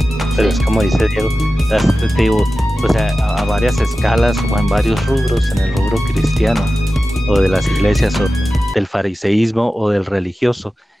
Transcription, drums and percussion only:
0.01 kick medium
0.01 closed hi-hat medium
0.11 closed hi-hat medium
0.20 clap loud
0.20 closed hi-hat medium
0.31 closed hi-hat medium
0.40 closed hi-hat medium
0.51 closed hi-hat medium
0.60 kick loud
0.60 closed hi-hat soft
0.67 closed hi-hat medium
0.73 closed hi-hat medium
0.80 closed hi-hat medium
1.00 kick loud
1.00 closed hi-hat medium
1.11 closed hi-hat medium
1.20 closed hi-hat medium
1.30 closed hi-hat medium
1.40 closed hi-hat medium
1.59 kick medium
1.59 open hi-hat medium
1.70 closed hi-hat medium
1.79 clap loud
1.79 closed hi-hat medium
1.90 closed hi-hat medium
1.99 closed hi-hat soft
2.10 closed hi-hat medium
2.19 kick loud
2.19 closed hi-hat soft
2.26 closed hi-hat medium
2.32 closed hi-hat medium
2.39 kick loud
2.39 closed hi-hat medium
2.46 closed hi-hat medium
2.52 closed hi-hat medium
2.59 kick loud
2.59 closed hi-hat medium
2.69 closed hi-hat medium
2.79 closed hi-hat medium
2.89 closed hi-hat medium
2.98 closed hi-hat medium
3.09 closed hi-hat medium
3.18 kick medium
3.18 closed hi-hat medium
3.29 closed hi-hat medium
3.38 clap loud
3.38 closed hi-hat medium
3.49 closed hi-hat medium
3.58 closed hi-hat soft
3.69 closed hi-hat medium
3.78 kick loud
3.78 closed hi-hat soft
3.85 closed hi-hat medium
3.91 closed hi-hat medium
3.98 closed hi-hat medium
4.18 kick loud
4.18 closed hi-hat medium
4.28 closed hi-hat medium
4.38 clap medium
4.38 closed hi-hat medium
4.49 closed hi-hat medium
4.58 closed hi-hat medium
4.68 closed hi-hat medium
4.77 kick medium
4.77 open hi-hat medium
4.88 closed hi-hat medium
4.97 clap loud
4.97 closed hi-hat medium
5.08 closed hi-hat medium
5.17 closed hi-hat soft
5.28 closed hi-hat medium
5.37 kick loud
5.37 closed hi-hat soft
5.44 closed hi-hat medium
5.50 closed hi-hat medium
5.57 kick loud
5.57 closed hi-hat medium
5.77 kick loud
5.77 closed hi-hat medium
5.87 closed hi-hat medium
5.97 closed hi-hat medium
6.07 closed hi-hat medium
6.17 closed hi-hat medium
6.27 closed hi-hat medium
6.36 kick medium
6.36 closed hi-hat medium
6.47 closed hi-hat medium
6.56 clap loud
6.56 closed hi-hat medium
6.67 closed hi-hat medium
6.76 closed hi-hat medium
6.87 closed hi-hat medium
6.96 kick loud
6.96 closed hi-hat soft
7.03 closed hi-hat medium
7.09 closed hi-hat medium
7.16 closed hi-hat medium
7.36 kick loud
7.36 closed hi-hat medium
7.46 closed hi-hat medium
7.56 closed hi-hat medium
7.66 closed hi-hat medium
7.76 closed hi-hat medium
7.95 kick medium
7.95 open hi-hat medium
8.06 closed hi-hat medium
8.15 clap loud
8.15 closed hi-hat medium
8.26 closed hi-hat medium
8.35 closed hi-hat medium
8.45 closed hi-hat medium
8.55 kick medium
8.55 closed hi-hat soft
8.61 closed hi-hat medium
8.68 closed hi-hat medium

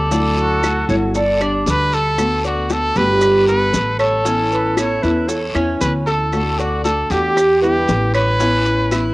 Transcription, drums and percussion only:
0.11 high bongo medium
0.11 long guiro medium
0.11 maracas medium
0.37 high bongo soft
0.37 maracas soft
0.63 high bongo medium
0.63 short guiro medium
0.63 claves medium
0.63 maracas medium
0.89 high bongo soft
0.89 short guiro medium
0.89 maracas soft
1.14 high bongo medium
1.14 long guiro medium
1.14 maracas medium
1.41 claves medium
1.41 maracas soft
1.66 high bongo soft
1.66 low bongo medium
1.66 short guiro medium
1.66 maracas medium
1.92 high bongo soft
1.92 short guiro medium
1.92 maracas soft
2.18 high bongo medium
2.18 long guiro medium
2.18 claves medium
2.18 maracas medium
2.44 high bongo soft
2.44 maracas soft
2.70 high bongo medium
2.70 short guiro medium
2.70 maracas medium
2.96 high bongo soft
2.96 short guiro medium
2.96 maracas soft
3.21 high bongo medium
3.21 long guiro medium
3.21 claves medium
3.21 maracas medium
3.48 maracas soft
3.73 high bongo soft
3.73 low bongo medium
3.73 short guiro medium
3.73 maracas medium
3.99 high bongo soft
3.99 short guiro medium
3.99 claves medium
3.99 maracas soft
4.25 high bongo medium
4.25 long guiro medium
4.25 maracas medium
4.52 high bongo soft
4.52 maracas soft
4.77 high bongo medium
4.77 short guiro medium
4.77 claves medium
4.77 maracas medium
5.03 high bongo soft
5.03 short guiro medium
5.03 maracas soft
5.28 high bongo medium
5.28 long guiro medium
5.28 maracas medium
5.55 claves medium
5.55 maracas soft
5.81 high bongo soft
5.81 low bongo medium
5.81 short guiro medium
5.81 maracas medium
6.07 high bongo soft
6.07 short guiro medium
6.07 maracas soft
6.33 high bongo medium
6.33 long guiro medium
6.33 claves medium
6.33 maracas medium
6.59 high bongo soft
6.59 maracas soft
6.84 high bongo medium
6.84 short guiro medium
6.84 maracas medium
7.10 high bongo soft
7.10 short guiro medium
7.10 maracas soft
7.36 high bongo medium
7.36 long guiro medium
7.36 claves medium
7.36 maracas medium
7.63 maracas soft
7.88 high bongo soft
7.88 low bongo medium
7.88 short guiro medium
7.88 maracas medium
8.14 high bongo soft
8.14 short guiro medium
8.14 claves medium
8.14 maracas soft
8.39 high bongo medium
8.39 long guiro medium
8.39 maracas medium
8.66 high bongo soft
8.66 maracas soft
8.91 high bongo medium
8.91 short guiro medium
8.91 claves medium
8.91 maracas medium

